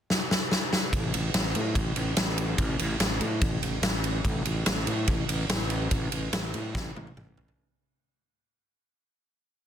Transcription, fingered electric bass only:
0.93 A1
1.13 A1
1.34 A1
1.55 A2
1.75 A1
1.96 A1
2.17 A1
2.58 A1
2.80 A1
3.00 A1
3.20 A2
3.42 A1
3.62 A1
3.82 A1
4.25 A1
4.45 A1
4.67 A1
4.87 A2
5.08 A1
5.28 A1
5.49 A1
5.91 A1
6.12 A1
6.33 A1
6.54 A2
6.75 A1
6.95 A1
7.16 A1

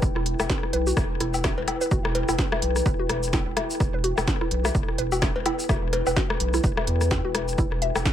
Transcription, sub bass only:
0.02 E1
0.40 E1
0.73 B1
0.97 E1
1.21 E1
1.58 E1
1.91 E1
2.29 E1
2.62 B1
2.86 E1
3.09 E1
3.47 E1
3.80 E1
4.18 E1
4.51 B1
4.75 E1
4.98 E1
5.36 E1
5.69 E1
6.07 E1
6.40 B1
6.64 E1
6.87 E2
7.25 E1
7.58 E1
7.95 E1

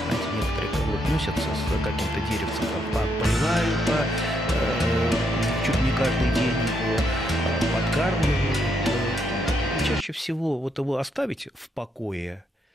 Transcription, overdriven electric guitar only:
Already playing: E3 D4
0.10 B3
0.42 G#4
0.73 D3
1.04 E3
1.36 A3
1.66 E3
1.98 F4
2.29 E3
2.61 A3
2.92 A4
3.22 A2 E3 A3 C4 E4
3.84 E3 A3 C4 E4
4.48 A2 E3 A3 C4 E4
4.79 A3 C4 E4
5.12 E3 A3 C4 E4
5.74 A2 E3 A3 C4 E4
6.35 E3 A3 C4 E4
6.98 A2 E3 A3 C4 E4
7.30 A3 C4 E4
7.60 E3 A3 C4 E4
8.23 G2 D3 F3 B3 F4
8.85 D3 F3 B3 F4
9.47 G2 D3 F3 B3 F4
9.78 F3 B3 F4

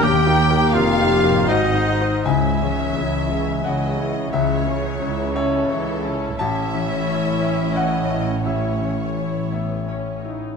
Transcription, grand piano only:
0.03 D#2
0.26 D#4 G4 A#4
0.50 D#4 G4 A#4
0.74 D#4 G4 A#4
0.98 D#4 G4 A#4
1.23 D#4 G4 A#4
1.49 G#2
1.74 D#4 F#4 C5
2.01 D#4 F#4 C5
2.25 C#2 G#5
2.62 C#4
2.96 C#5
3.32 E5
3.64 C#5 F#5
4.00 E4
4.33 C#2 E5
4.68 C#4
5.02 C#5
5.35 C#5 E5
5.70 C#5
6.05 E4
6.39 A1 A5
6.75 C#4
7.08 C#5
7.42 E5
7.75 C#5 F#5
8.10 E4
8.45 A1 E5
8.82 C#4
9.17 C#5
9.52 E5
9.89 C#5
10.24 E4

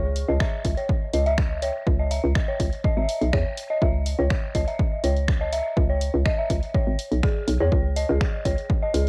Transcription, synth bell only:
0.28 D#5
0.40 E5
0.77 C#5
1.14 D#5
1.26 E5
1.62 C#5
1.99 D#5
2.11 E5
2.48 C#5
2.84 D#5
2.97 E5
3.33 C#5
3.70 D#5
3.82 E5
4.19 C#5
4.55 D#5
4.68 E5
5.04 C#5
5.41 D#5
5.52 E5
5.90 C#5
6.26 D#5
6.38 E5
6.74 C#5
7.23 G#4
7.60 C#5
7.96 D#5
8.09 G#4
8.45 C#5
8.82 D#5
8.94 G#4

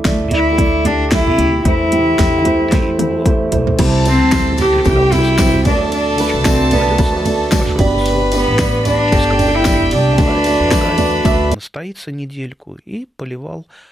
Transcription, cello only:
0.06 A3
0.33 E4
0.86 D4
1.13 E4
1.66 E4
4.08 C4
4.61 G4
4.87 G4
5.13 E4
5.67 D4
5.93 D4
6.46 C4
6.72 B3
7.00 A3
8.34 B3
8.87 D4
9.55 E4
9.93 D4

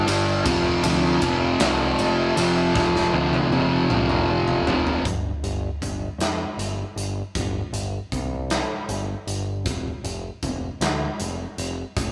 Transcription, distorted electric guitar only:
0.06 G2 D3 G3
0.44 F2 C3 F3
0.83 F2 C3 F3
1.21 F2 C3 F3
1.60 F2 C3 F3
2.36 F2 C3 F3
2.75 F2 C3 F3
3.13 F2 C3 F3
3.52 F2 C3 F3
3.89 F2 C3 F3
4.67 F2 C3 F3

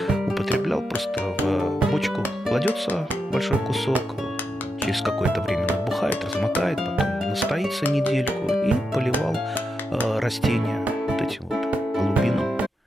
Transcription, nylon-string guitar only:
0.07 G3 A#4
0.30 G4
0.53 G4
0.73 A#3
0.95 D5
1.17 A#4
1.38 D3 G4
1.60 A4
1.81 G3 A#4
2.03 B4
2.25 C#5
2.45 A#3 D5
2.69 C#5
2.90 E4
3.10 F3 G4
3.32 G3 A#4
3.53 A2 C#4 A4
3.75 A#4
3.97 C#5
4.18 C#4 C#5
4.82 A2 F5
5.06 D#5
5.25 A2 E5
5.48 D5
5.69 E5
5.90 C#4 D5
6.12 C#5
6.35 D5
6.55 E3 E5
6.77 F3 F5
6.98 G3 G4 A#4 G5
7.21 F5
7.42 E5
7.64 G4 C#5
7.85 D5
8.06 G4
8.28 F3 A#4
8.48 G3 D5
8.70 A2 C#5
8.92 E5
9.13 G5
9.34 C#4 F5
9.55 E5
10.00 A2
10.43 A2 E3 A3 C#4 E4 A4
10.64 A3 C#4 E4 A4
10.86 A3 C#4 E4 A4
11.08 A3 C#4 E4 A4
11.29 muted nylon-string guitar stroke
11.51 A3 C#4 E4 A4
11.94 A3 C#4 E4 A4
12.16 C3 E3 G3 C4 E4 C5
12.37 G3 C4 E4 C5
12.60 G3 C4 E4 C5

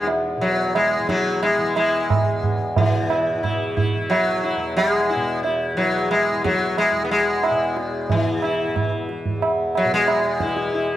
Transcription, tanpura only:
Already playing: E2 B2 E3
0.37 B2
0.98 E3
1.58 E3
2.17 E2
2.77 B2
3.37 E3
3.96 E3
4.56 E2
5.16 B2
5.74 E3
6.32 E3
6.91 E2
7.51 B2
8.10 E3
8.68 E3
9.27 E2
9.85 B2
10.44 E3

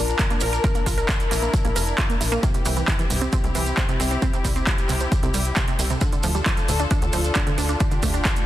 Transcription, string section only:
Already playing: D4 F4 A#4
0.64 E4
2.43 C4 E4 G4
6.01 D4 F4 A4
7.81 G4

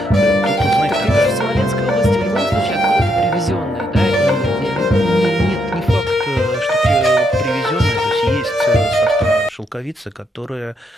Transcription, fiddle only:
0.14 D5
0.46 F5
0.59 G5
0.92 E5
1.08 D5
1.25 C5
1.41 A#4
1.57 C5
1.89 D5
2.05 A#4
2.22 D5
2.37 E5
2.51 F5
2.69 G5
3.01 F5
3.96 A#4
4.14 D5
4.28 C5
4.45 A#4
4.63 A#4
4.77 C5
4.93 A#4
5.89 A#4
6.06 A#4
6.37 C5
6.54 D5
6.69 D#5
6.86 F5
7.02 D#5
7.17 D5
7.31 C5
7.43 A#4 C5
7.65 A4
7.77 A#4
7.96 A#4
8.23 A#4
8.27 C5
8.45 D5
8.76 F5
8.93 D#5
9.08 D5
9.22 D#5

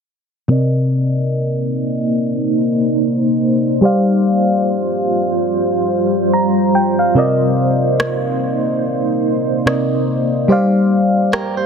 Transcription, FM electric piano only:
0.48 C3 C4 A#4 D5 D#5
3.81 G3 G4 C5 D5
3.85 F5
6.33 A#5
6.75 G5
6.99 F5
7.15 C3 C4 A#4 D5
7.19 D#5
9.66 C3 C4 A#4 D5 D#5
10.48 G3 G4 C5 D5
10.52 F5

